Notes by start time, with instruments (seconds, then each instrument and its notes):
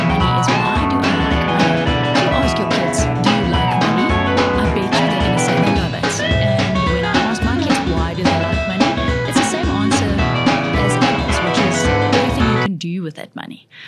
Already playing: clean electric guitar E2 C#3, steel-string acoustic guitar B2 E3 G#3 B3 E4
0.09 clean electric guitar G5, kick, closed hi-hat
0.20 upright bass B1, steel-string acoustic guitar B2, clean electric guitar B2 F#3 B5, kick, closed hi-hat
0.37 closed hi-hat
0.47 clean electric guitar B2 G#3 A5, steel-string acoustic guitar D#3 A3 B3 F#4, snare, closed hi-hat
0.64 steel-string acoustic guitar B3 F#4, snare, closed hi-hat
0.75 upright bass F#1, steel-string acoustic guitar F#2, clean electric guitar B2 A3, kick, closed hi-hat
0.92 closed hi-hat
1.02 clean electric guitar B2 G#3 A4 F#5, steel-string acoustic guitar D#3 A3 B3 F#4, snare, closed hi-hat
1.19 steel-string acoustic guitar B3 F#4, clean electric guitar A4 F#5, kick, closed hi-hat
1.30 steel-string acoustic guitar E2, upright bass E2, clean electric guitar E2 B2 D5 F#5, kick, closed hi-hat
1.47 clean electric guitar B4 G#5, closed hi-hat
1.58 clean electric guitar E2 C#3 B4 G#5, steel-string acoustic guitar E3 G#3 B3 E4, snare, closed hi-hat
1.75 steel-string acoustic guitar B3 E4, clean electric guitar B4 G#5, snare, closed hi-hat
1.86 upright bass B1, clean electric guitar E2 D3 D5 B5, steel-string acoustic guitar B2, kick, closed hi-hat
2.03 clean electric guitar D5 B5, closed hi-hat
2.14 clean electric guitar E2 C#3 D5 B5, steel-string acoustic guitar E3 G#3 B3 E4, snare, closed hi-hat
2.31 steel-string acoustic guitar B3 E4, clean electric guitar E5, kick, closed hi-hat
2.42 steel-string acoustic guitar E2, clean electric guitar E2 B2, upright bass E2, kick, closed hi-hat
2.59 closed hi-hat
2.70 clean electric guitar E2 C#3, steel-string acoustic guitar E3 G#3 B3 E4, snare, closed hi-hat
2.87 steel-string acoustic guitar B3 E4, closed hi-hat
2.98 upright bass B1, clean electric guitar E2 D3, steel-string acoustic guitar B2, kick, closed hi-hat
3.15 closed hi-hat
3.25 clean electric guitar E2 C#3 B5, steel-string acoustic guitar E3 G#3 B3 E4, snare, closed hi-hat
3.42 steel-string acoustic guitar B3 E4, kick, closed hi-hat
3.53 upright bass B1, steel-string acoustic guitar B2, clean electric guitar B2 F#3 B5, kick, closed hi-hat
3.70 clean electric guitar G#5, closed hi-hat
3.81 clean electric guitar B2 G#3 F#5, steel-string acoustic guitar D#3 A3 B3 F#4, snare, closed hi-hat
3.98 steel-string acoustic guitar B3 F#4, clean electric guitar F#5, snare, closed hi-hat
4.09 upright bass F#1, steel-string acoustic guitar F#2, clean electric guitar B2 A3 C#5, kick, closed hi-hat
4.26 clean electric guitar B4, closed hi-hat
4.36 clean electric guitar B2 G#3, steel-string acoustic guitar D#3 A3 B3 F#4, snare, closed hi-hat
4.53 steel-string acoustic guitar B3 F#4, kick, closed hi-hat
4.64 steel-string acoustic guitar E2, upright bass E2, clean electric guitar E2 B2, kick, closed hi-hat
4.81 closed hi-hat
4.92 clean electric guitar E2 C#3 D5 B5, steel-string acoustic guitar E3 G#3 B3 E4, snare, closed hi-hat
5.08 steel-string acoustic guitar B3 E4, clean electric guitar D5 B5, closed hi-hat
5.19 upright bass B1, clean electric guitar E2 D3 D5 B5, steel-string acoustic guitar B2, kick, closed hi-hat
5.37 clean electric guitar B4 G5, closed hi-hat
5.47 clean electric guitar E2 C#3 B4 G5, steel-string acoustic guitar E3 G#3 B3 E4, snare
5.57 mid tom
5.63 steel-string acoustic guitar B3 E4, clean electric guitar G#5, floor tom
5.75 upright bass E1, steel-string acoustic guitar E2, kick, crash
5.92 ride
6.03 upright bass G#1, steel-string acoustic guitar E3 G#3 B3 E4, snare, ride
6.19 steel-string acoustic guitar B3 E4, clean electric guitar E5, snare, ride
6.31 upright bass B1, steel-string acoustic guitar G#2, kick, ride
6.48 ride
6.58 upright bass C#2, steel-string acoustic guitar A2, snare, ride
6.75 clean electric guitar C#5, kick, ride
6.86 upright bass D#2, steel-string acoustic guitar B2, clean electric guitar B4, kick, ride
7.03 clean electric guitar G#4, ride
7.14 upright bass E2, steel-string acoustic guitar D#3 A3 B3 F#4, clean electric guitar F#4, snare, ride
7.30 steel-string acoustic guitar B3 F#4, ride
7.42 steel-string acoustic guitar F#2, upright bass F#2, kick, ride
7.59 ride
7.70 upright bass D#2, steel-string acoustic guitar D#3 A3 B3 F#4, snare, ride
7.86 steel-string acoustic guitar B3 F#4, kick, ride
7.97 steel-string acoustic guitar E2, upright bass E2, kick, ride
8.14 ride
8.24 upright bass F#2, steel-string acoustic guitar E3 G#3 B3 E4, snare, ride
8.41 steel-string acoustic guitar B3 E4, clean electric guitar E5, ride
8.52 upright bass E2, steel-string acoustic guitar B2, kick, ride
8.69 ride
8.79 upright bass C#2, steel-string acoustic guitar E3 G#3 B3 E4, snare, ride
8.96 steel-string acoustic guitar B3 E4, clean electric guitar C#5, kick, ride
9.08 upright bass B1, steel-string acoustic guitar B2, clean electric guitar B4, kick, ride
9.25 clean electric guitar G#4, ride
9.35 upright bass A1, steel-string acoustic guitar D#3 A3 B3 F#4, clean electric guitar F#4, snare, ride
9.52 steel-string acoustic guitar B3 F#4, snare, ride
9.63 upright bass G#1, steel-string acoustic guitar F#2, kick, ride
9.80 ride
9.90 upright bass F#1, steel-string acoustic guitar D#3 A3 B3 F#4, snare, ride
10.07 steel-string acoustic guitar B3 F#4, kick, ride
10.18 upright bass E1, clean electric guitar E2 B2 E5, steel-string acoustic guitar E2, kick, ride
10.35 clean electric guitar D5, ride
10.46 upright bass A1, clean electric guitar E2 C#3, steel-string acoustic guitar E3 G#3 B3 E4, snare, ride
10.62 steel-string acoustic guitar B3 E4, snare, ride
10.73 upright bass B1, clean electric guitar E2 D3 B4, steel-string acoustic guitar B2, kick, ride
10.90 clean electric guitar G4, ride
11.00 upright bass D#2, clean electric guitar E2 C#3 E4, steel-string acoustic guitar E3 G#3 B3 E4, snare, ride
11.17 steel-string acoustic guitar B3 E4, kick, ride
11.28 clean electric guitar E2 B2 D5 F#5, steel-string acoustic guitar E2, upright bass E2, kick, ride
11.46 clean electric guitar B4 E5, ride
11.56 clean electric guitar E2 C#3 G#4 C#5, upright bass F#2, steel-string acoustic guitar E3 G#3 B3 E4, snare, ride
11.74 clean electric guitar B4, ride
11.84 clean electric guitar E2 D3, steel-string acoustic guitar G#2, upright bass G#2, kick, ride
12.01 ride
12.12 clean electric guitar E2 C#3, steel-string acoustic guitar A2, upright bass C#3, snare, ride
12.29 kick, ride
12.40 steel-string acoustic guitar B2, upright bass B2, clean electric guitar B2 F#3 A4, kick, ride
12.56 clean electric guitar B4, ride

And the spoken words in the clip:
money is why do I like money? If you ask your kids, do you like money? I bet you they're going to say they love it. Yes. And when I ask my kids, why do they like money? It's the same answer as adults, which is everything you can do with that money.